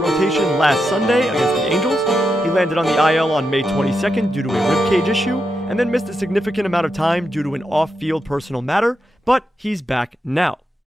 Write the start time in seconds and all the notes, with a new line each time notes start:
0.04 D#3 D#4 A4
0.35 D3 A#4
0.69 C3 G4 A4 C5
0.87 D5
1.02 A2
1.22 D#5
1.34 D3 F#4 A4 D5
1.55 C5
1.71 D4 A#4
1.90 A4
2.06 G3 A#3 D4 A4
2.84 D3 A#3 D4 G4
3.64 G2
4.49 G2
4.54 D3
4.59 A#3
4.64 D4
4.69 G4
4.74 A#4